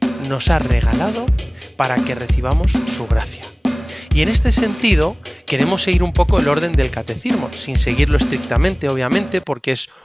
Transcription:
0.02 snare loud
0.02 closed hi-hat medium
0.24 closed hi-hat medium
0.47 kick loud
0.47 closed hi-hat medium
0.60 snare soft
0.71 kick loud
0.71 closed hi-hat medium
0.83 kick medium
0.93 snare loud
0.93 open hi-hat medium
1.05 snare soft
1.15 closed hi-hat medium
1.28 kick medium
1.39 closed hi-hat medium
1.61 closed hi-hat medium
1.84 closed hi-hat medium
1.97 snare loud
2.07 closed hi-hat medium
2.20 closed hi-hat soft
2.29 kick loud
2.29 closed hi-hat medium
2.51 kick medium
2.51 closed hi-hat medium
2.64 kick loud
2.75 snare loud
2.75 closed hi-hat medium
2.88 snare soft
2.98 closed hi-hat medium
3.10 kick medium
3.20 closed hi-hat medium
3.33 closed hi-hat soft
3.43 closed hi-hat medium
3.65 snare loud
3.65 closed hi-hat medium
3.89 closed hi-hat medium
4.11 kick loud
4.11 closed hi-hat medium
4.24 snare soft
4.35 kick loud
4.35 closed hi-hat medium
4.47 kick loud
4.57 snare loud
4.57 open hi-hat medium
4.68 snare soft
4.79 closed hi-hat medium
4.91 kick loud
5.01 closed hi-hat medium
5.25 closed hi-hat medium
5.48 closed hi-hat medium
5.60 snare loud
5.69 closed hi-hat medium
5.83 closed hi-hat soft
5.92 kick loud
5.92 closed hi-hat medium
6.15 kick medium
6.15 closed hi-hat medium
6.29 kick loud
6.38 snare loud
6.38 closed hi-hat loud
6.51 snare soft
6.61 closed hi-hat medium
6.74 kick loud
6.84 closed hi-hat medium
6.96 closed hi-hat soft
7.08 closed hi-hat medium
7.29 snare loud
7.29 closed hi-hat medium
7.53 closed hi-hat medium
7.75 kick loud
7.75 closed hi-hat medium
7.89 snare soft
7.98 kick loud
7.98 closed hi-hat medium
8.11 kick medium
8.21 snare loud
8.21 open hi-hat medium
8.35 snare soft
8.44 closed hi-hat medium
8.56 kick loud
8.67 closed hi-hat medium
8.89 closed hi-hat medium
9.11 snare loud
9.11 closed hi-hat medium
9.34 closed hi-hat medium

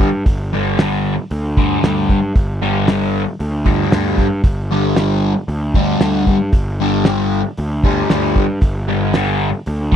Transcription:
0.00 0.22 G2 medium
0.00 kick medium
0.26 1.15 G1 medium
0.26 kick loud
0.26 open hi-hat medium
0.53 0.78 G2 medium
0.53 0.79 D3 medium
0.53 0.79 G3 medium
0.78 1.13 G2 medium
0.78 1.13 D3 medium
0.78 1.14 G3 medium
0.78 snare loud
0.78 open hi-hat medium
1.31 1.75 D2 medium
1.31 open hi-hat medium
1.57 1.82 G2 medium
1.57 1.83 D3 medium
1.57 1.83 G3 medium
1.57 kick medium
1.83 2.05 D2 medium
1.83 2.17 G2 medium
1.83 2.18 D3 medium
1.83 2.18 G3 medium
1.83 snare loud
1.83 open hi-hat medium
2.09 2.32 G2 medium
2.09 kick medium
2.35 3.25 G1 medium
2.35 kick loud
2.35 open hi-hat medium
2.62 2.87 G2 medium
2.62 2.88 D3 medium
2.62 2.88 G3 medium
2.87 3.22 G2 medium
2.87 3.22 D3 medium
2.87 3.23 G3 medium
2.87 snare loud
2.87 open hi-hat medium
3.01 snare soft
3.40 3.85 D2 medium
3.40 open hi-hat medium
3.66 3.91 G2 medium
3.66 3.92 D3 medium
3.66 3.92 G3 medium
3.66 kick medium
3.92 4.15 D2 medium
3.92 4.26 G2 medium
3.92 4.27 D3 medium
3.92 4.27 G3 medium
3.92 snare loud
3.92 open hi-hat medium
4.18 4.41 G2 medium
4.18 kick medium
4.44 5.33 G1 loud
4.44 kick loud
4.44 open hi-hat medium
4.71 4.97 G2 medium
4.71 4.97 D3 medium
4.71 4.97 G3 medium
4.96 5.31 G2 medium
4.96 5.32 D3 medium
4.96 5.32 G3 medium
4.96 snare loud
4.96 open hi-hat medium
5.48 5.93 D2 loud
5.48 open hi-hat medium
5.74 6.00 G2 medium
5.74 6.01 D3 medium
5.74 6.01 G3 medium
5.74 kick medium
6.00 6.23 D2 medium
6.00 6.35 G2 medium
6.00 6.36 D3 medium
6.00 6.36 G3 medium
6.00 snare loud
6.00 open hi-hat medium
6.27 6.49 G2 medium
6.27 kick medium
6.52 7.42 G1 medium
6.52 kick loud
6.52 open hi-hat medium
6.80 7.05 G2 medium
6.80 7.06 D3 medium
6.80 7.06 G3 medium
7.04 7.40 G2 medium
7.04 7.40 D3 medium
7.04 7.40 G3 medium
7.04 snare loud
7.04 open hi-hat medium
7.57 8.02 D2 medium
7.57 open hi-hat medium
7.84 8.10 G2 medium
7.84 8.10 D3 medium
7.84 8.10 G3 medium
7.84 kick medium
8.10 8.33 D2 medium
8.10 8.44 G2 medium
8.10 8.45 D3 medium
8.10 8.45 G3 medium
8.10 snare loud
8.10 open hi-hat medium
8.36 8.58 G2 medium
8.36 kick medium
8.61 9.51 G1 medium
8.61 kick loud
8.61 open hi-hat medium
8.88 9.14 G2 medium
8.88 9.14 D3 medium
8.88 9.14 G3 medium
9.13 9.48 G2 medium
9.13 9.49 D3 medium
9.13 9.49 G3 medium
9.13 snare loud
9.13 open hi-hat medium
9.28 snare soft
9.66 9.95 D2 medium
9.66 open hi-hat medium
9.92 9.95 G3 medium
9.92 kick medium

